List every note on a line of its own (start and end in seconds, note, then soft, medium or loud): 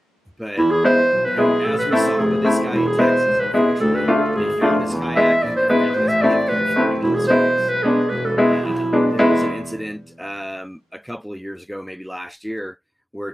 0.58 0.74 E2 medium
0.58 0.72 E4 medium
0.71 0.84 G#4 medium
0.84 0.98 G#3 medium
0.84 0.98 B3 medium
0.84 0.98 E4 medium
0.84 1.26 C5 loud
1.11 1.28 B1 medium
1.25 1.40 B4 medium
1.38 1.52 G#3 soft
1.38 1.52 B3 medium
1.38 1.52 E4 medium
1.38 1.66 G#4 medium
1.65 1.81 A1 medium
1.65 1.78 A4 medium
1.79 1.90 B4 medium
1.91 2.06 A3 medium
1.91 2.06 C4 soft
1.91 2.06 E4 medium
1.91 2.21 A4 medium
2.19 2.35 F1 medium
2.19 2.60 G#4 medium
2.45 2.59 A3 medium
2.45 2.59 C4 soft
2.45 2.59 E4 soft
2.73 2.89 E1 medium
2.73 2.88 E4 medium
2.87 3.01 G#4 medium
2.99 3.13 G#3 medium
2.99 3.13 B3 medium
2.99 3.13 E4 medium
2.99 3.41 C5 medium
3.27 3.43 C#2 medium
3.40 3.53 B4 medium
3.54 3.67 G#3 medium
3.54 3.68 B3 soft
3.54 3.68 E4 medium
3.54 3.79 G#4 medium
3.80 3.97 D2 medium
3.80 3.96 A4 medium
3.95 4.11 B4 medium
4.08 4.21 A3 medium
4.08 4.21 D4 soft
4.08 4.22 F4 medium
4.08 4.16 A4 medium
4.15 4.23 G#4 medium
4.22 4.35 A4 medium
4.34 4.59 G#1 medium
4.34 4.73 G#4 medium
4.61 4.86 F1 medium
4.61 4.75 A3 soft
4.61 4.75 D4 soft
4.61 4.75 F4 soft
4.89 5.05 E2 medium
5.15 5.30 G#3 medium
5.15 5.30 B3 soft
5.15 5.30 E4 medium
5.15 5.44 E5 medium
5.43 5.59 A#1 medium
5.43 5.56 D5 medium
5.56 5.69 C5 medium
5.69 5.83 G#3 soft
5.69 5.83 B3 soft
5.69 5.83 E4 medium
5.69 5.96 B4 medium
5.95 6.13 A1 medium
5.95 6.10 C5 medium
6.08 6.23 E5 medium
6.21 6.37 A3 soft
6.21 6.37 C4 medium
6.21 6.37 E4 medium
6.21 6.50 D5 medium
6.49 6.67 F1 medium
6.49 6.90 B4 medium
6.76 6.90 A3 soft
6.76 6.90 C4 soft
6.76 6.90 E4 soft
7.01 7.20 E1 medium
7.01 7.16 E4 medium
7.15 7.27 G#4 medium
7.28 7.44 G#3 medium
7.28 7.44 B3 medium
7.28 7.44 E4 medium
7.28 7.71 C5 medium
7.58 7.74 B1 medium
7.69 7.84 B4 medium
7.83 7.98 G#3 soft
7.83 7.98 B3 medium
7.83 7.98 D4 medium
7.83 8.11 G#4 medium
8.09 8.28 E1 medium
8.09 8.26 B4 medium
8.25 8.39 A4 medium
8.38 8.51 G#3 medium
8.38 8.52 B3 medium
8.38 8.52 E4 medium
8.38 8.67 G#4 medium
8.65 8.81 B1 medium
8.65 9.05 E4 medium
8.93 9.06 G#3 soft
8.93 9.06 B3 soft
8.93 9.06 D4 medium
9.19 9.44 E2 medium
9.19 9.44 G#3 medium
9.19 9.44 B3 medium
9.19 9.44 E4 medium